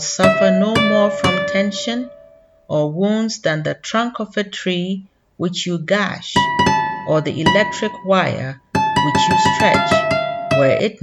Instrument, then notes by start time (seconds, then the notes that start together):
koto
Already playing: D5
0.23 E5
0.75 D5
1.24 D5
1.77 D#5
2.11 E5
6.36 B5
6.59 B5
6.66 A5
7.46 B5
8.75 A5
8.96 B5
9.15 A5
9.31 A5
9.45 B5
9.60 A5
9.74 F5
9.91 E5
10.11 F5
10.51 E5